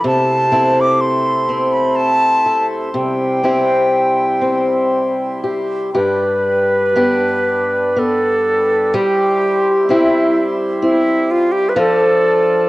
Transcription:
0.00 2.89 C3 medium
0.00 2.89 A3 medium
0.00 0.13 D4 soft
0.00 0.52 E4 soft
0.00 2.89 E4 medium
0.00 0.52 A4 medium
0.00 5.90 C5 medium
0.04 2.93 C3 medium
0.04 0.82 A5 medium
0.52 1.48 C4 soft
0.52 3.44 E4 medium
0.52 2.45 A4 medium
0.81 1.02 D6 medium
1.01 1.74 C6 medium
1.49 3.43 C4 soft
1.72 1.97 B5 medium
1.96 2.67 A5 medium
2.46 3.03 A4 medium
2.91 5.95 C3 medium
2.91 5.90 G3 medium
2.91 5.91 E4 medium
2.95 5.40 G5 medium
3.44 4.40 C4 soft
3.44 6.06 E4 soft
3.44 5.43 G4 medium
4.41 6.05 C4 soft
5.44 5.94 G4 soft
5.94 8.94 G2 medium
5.94 11.72 G3 medium
5.94 8.91 D4 soft
5.94 6.96 G4 medium
5.94 8.91 B4 medium
5.94 8.00 B4 medium
6.96 7.95 B3 soft
6.96 9.04 D4 medium
6.96 8.93 G4 medium
7.96 9.03 B3 soft
7.96 8.97 A4 medium
8.94 11.75 G3 medium
8.94 11.72 E4 medium
8.94 9.88 G4 medium
8.94 9.92 G4 medium
8.94 11.73 C5 medium
9.89 10.82 C4 medium
9.89 11.85 E4 medium
9.89 10.58 E4 medium
9.89 11.76 G4 medium
10.81 12.69 C4 medium
10.81 11.32 E4 medium
11.31 11.53 F4 medium
11.52 11.70 G4 medium
11.69 11.81 B4 medium
11.74 12.69 F3 medium
11.74 12.69 D4 medium
11.74 12.69 A4 medium
11.79 12.69 A4 medium

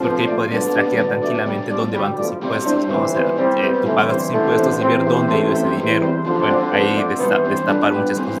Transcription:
0.00 0.43 F2 medium
0.00 0.47 F3 medium
0.00 0.15 B3 medium
0.00 0.46 D4 medium
0.00 0.47 C5 medium
0.00 concert bass drum medium
0.00 snare medium
0.14 snare soft
0.26 0.35 A3 medium
0.26 0.39 A3 medium
0.26 0.35 C4 soft
0.26 0.35 D4 soft
0.26 0.35 D5 medium
0.26 snare soft
0.50 0.90 G2 medium
0.50 0.94 D3 medium
0.50 1.91 B3 medium
0.50 2.14 D4 medium
0.50 2.18 D5 medium
0.50 concert bass drum medium
0.50 snare medium
0.74 0.83 G3 soft
0.74 0.83 B3 soft
0.74 0.83 D4 soft
0.74 0.83 D5 soft
0.98 1.38 D2 medium
0.98 1.10 D3 medium
0.98 concert bass drum medium
0.98 snare medium
1.21 1.30 G3 soft
1.21 1.34 A3 medium
1.21 1.30 B3 soft
1.21 1.31 D4 soft
1.21 1.30 D5 soft
1.21 snare medium
1.33 snare soft
1.45 1.86 G2 medium
1.45 1.56 G3 medium
1.45 concert bass drum medium
1.45 snare medium
1.70 1.82 F3 medium
1.70 1.78 G3 soft
1.70 1.78 B3 soft
1.70 1.78 D4 soft
1.70 1.79 D5 soft
1.93 2.34 D2 medium
1.93 2.16 G3 medium
1.93 concert bass drum medium
1.93 snare medium
2.17 2.42 F3 medium
2.17 2.26 G3 soft
2.17 2.28 A3 medium
2.17 2.26 B3 soft
2.17 2.26 D4 soft
2.17 2.26 D5 medium
2.41 2.82 C2 medium
2.41 2.86 C3 medium
2.41 2.52 G3 medium
2.41 2.87 E4 medium
2.41 2.86 C5 medium
2.41 concert bass drum medium
2.41 snare medium
2.41 crash soft
2.65 2.75 G3 soft
2.65 2.74 C4 medium
2.65 2.90 D4 medium
2.65 2.74 E4 medium
2.65 2.74 C5 medium
2.89 3.29 G1 medium
2.89 3.34 E3 medium
2.89 3.12 C4 medium
2.89 3.34 E4 medium
2.89 3.34 C5 medium
2.89 concert bass drum medium
2.89 snare medium
3.13 3.22 G3 medium
3.13 3.35 B3 medium
3.13 3.22 C4 medium
3.13 3.22 E4 medium
3.13 3.21 C5 medium
3.13 snare soft
3.25 snare medium
3.36 3.78 C2 medium
3.36 3.81 G3 medium
3.36 3.64 C4 loud
3.36 4.29 E4 medium
3.36 4.29 C5 medium
3.36 concert bass drum medium
3.36 snare medium
3.61 3.71 G3 medium
3.61 3.85 B3 medium
3.61 3.70 C4 medium
3.61 3.71 E4 medium
3.61 3.69 C5 medium
3.61 snare soft
3.73 snare soft
3.85 4.25 G1 medium
3.85 4.29 E3 medium
3.85 3.97 A3 medium
3.85 concert bass drum medium
3.85 snare medium
3.97 snare medium
4.09 4.18 G3 medium
4.09 4.21 G3 medium
4.09 4.18 C4 medium
4.09 4.18 E4 medium
4.09 4.18 C5 medium
4.09 snare soft
4.32 4.73 A1 medium
4.32 4.81 D3 medium
4.32 4.67 A3 loud
4.32 4.78 E4 medium
4.32 4.78 C5 medium
4.32 concert bass drum medium
4.32 snare medium
4.57 4.66 C4 medium
4.57 4.66 E4 medium
4.57 4.66 C5 medium
4.69 4.75 B3 medium
4.80 5.21 E2 medium
4.80 6.20 C3 medium
4.80 5.03 C4 loud
4.80 5.26 E4 medium
4.80 5.25 C5 medium
4.80 concert bass drum medium
4.80 snare medium
5.05 5.16 B3 loud
5.05 5.14 C4 medium
5.05 5.14 E4 medium
5.05 5.14 C5 medium
5.05 snare soft
5.17 snare medium
5.28 5.69 A1 medium
5.28 5.73 A3 loud
5.28 6.20 E4 medium
5.28 6.20 C5 medium
5.28 concert bass drum medium
5.28 snare medium
5.53 5.62 C4 medium
5.53 5.62 E4 medium
5.53 5.62 C5 medium
5.53 snare medium
5.65 snare medium
5.77 6.17 E2 medium
5.77 concert bass drum medium
5.77 snare medium
5.89 snare medium
6.00 6.11 G3 loud
6.00 6.10 C4 medium
6.00 6.10 E4 medium
6.00 6.10 C5 medium
6.00 snare soft
6.25 6.65 F2 medium
6.25 7.16 D3 medium
6.25 6.47 F3 medium
6.25 7.16 D4 medium
6.25 7.16 C5 medium
6.25 concert bass drum medium
6.25 snare medium
6.25 crash soft
6.48 6.58 A3 medium
6.48 6.58 C4 loud
6.48 6.58 C4 medium
6.48 6.58 F4 medium
6.48 6.58 D5 medium
6.72 7.12 F2 medium
6.72 6.83 B3 medium
6.72 concert bass drum medium
6.72 snare medium
6.95 7.06 A3 medium
6.95 7.06 C4 medium
6.95 7.06 F4 medium
6.95 7.06 D5 medium
6.95 snare soft
7.08 snare medium
7.19 7.61 G2 medium
7.19 7.68 E3 medium
7.19 7.44 B3 loud
7.19 7.68 E4 medium
7.19 7.65 C5 medium
7.19 concert bass drum medium
7.19 snare medium
7.43 7.53 G3 medium
7.43 7.66 C4 loud
7.43 7.53 C4 medium
7.43 7.53 E4 medium
7.43 7.54 C5 medium
7.43 snare soft
7.56 snare soft
7.66 8.08 G2 medium
7.66 8.12 D3 medium
7.66 7.89 D4 loud
7.66 8.16 F4 medium
7.66 8.16 B4 medium
7.66 concert bass drum medium
7.66 snare medium
7.80 snare soft
7.91 8.01 G3 soft
7.91 8.17 B3 medium
7.91 8.01 B3 medium
7.91 8.01 F4 soft
7.91 8.01 G4 medium
7.91 snare soft
8.15 8.39 C2 medium
8.15 8.39 E3 medium
8.15 8.39 C4 medium
8.15 8.39 E4 medium
8.15 8.39 C5 medium
8.15 concert bass drum medium
8.15 snare medium

